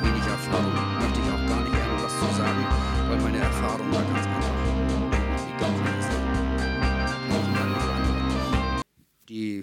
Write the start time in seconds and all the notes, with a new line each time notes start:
Already playing: A#3 C4 D#4 G4 G5
0.04 C2 C3 D#3 A#3 C4 G4, kick, closed hi-hat
0.28 F5, closed hi-hat
0.51 G2 D#5, snare, closed hi-hat
0.76 C3 D#3 A#3 C4 G4, closed hi-hat
1.00 C2 D#5, snare, closed hi-hat
1.24 F5, kick, closed hi-hat
1.49 D#5, closed hi-hat
1.73 C2 C3 D#3 A#3 C4 G4, kick, closed hi-hat
1.77 D#5
1.98 closed hi-hat
2.21 G2, snare, closed hi-hat
2.45 C3 D#3 A#3 C4 G4, closed hi-hat
2.70 C2, kick, closed hi-hat
2.94 kick, closed hi-hat
3.19 closed hi-hat
3.41 C2 C3 D#3 A#3 C4 G4, kick, closed hi-hat
3.68 closed hi-hat
3.91 G2, snare, closed hi-hat
4.15 C3 D#3 A#3 C4 G4, closed hi-hat
4.39 C2, snare, closed hi-hat
4.65 kick, snare, closed hi-hat
4.89 snare, closed hi-hat
5.12 C2 C3 D#3 A#3 C4 G4, kick, closed hi-hat
5.37 closed hi-hat
5.61 G2, snare, closed hi-hat
5.85 C3 D#3 A#3 C4 G4, closed hi-hat
6.10 C2, closed hi-hat
6.34 kick, closed hi-hat
6.58 G5, closed hi-hat
6.82 C2 C3 D#3 A#3 C4 G4, kick, closed hi-hat
7.07 closed hi-hat
7.12 F5
7.30 G2, snare, closed hi-hat
7.55 C3 D#3 A#3 C4 G4, closed hi-hat
7.61 D#5
7.79 C2, closed hi-hat
8.04 kick, closed hi-hat
8.10 D#5
8.29 snare, closed hi-hat
8.36 D5
8.52 C2 C3 D#3 A#3 C4 G4, kick, closed hi-hat
8.58 C5
8.77 closed hi-hat